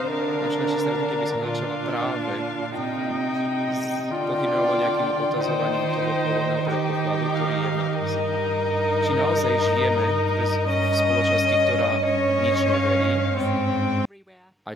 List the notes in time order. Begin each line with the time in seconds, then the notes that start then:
0.10 D3 D4 A#4 F5
1.43 A#2 D4 F4 F5
2.77 C3 D#4 G5
4.09 D3 F4 D5 G5
5.40 D#3 D#4 C5 G5
6.68 D#4 G4 G5
7.34 F5
7.98 G2 D#4 A#4 D#5
10.70 G2 C#4 D#5
12.06 C#4 C#5 D#5
12.73 F5
13.39 G#2 C4 G5